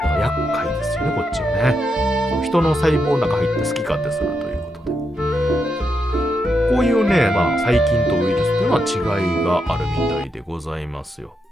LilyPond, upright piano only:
\new Staff \with { instrumentName = "Upright piano" } { \time 2/4 \tempo 4 = 94 r8 <a d' f'>16 r8. <a d' gis'>16 r16 | r8 <a c' e'>16 r8. <a c' e'>16 r16 | r8 <a d' f'>16 r8. <a d' f'>16 r16 | r8 <a d' f'>16 r8. <a d' f'>16 r16 |
r8 <a d' f'>16 r8. <a d' f'>16 r16 | r8 <a c' e'>16 r8. <a c' e'>16 r16 | r8 <a d' f'>16 r8. <a d' f'>16 r16 | r8 <gis b e'>16 r8. <gis b e'>16 r16 | }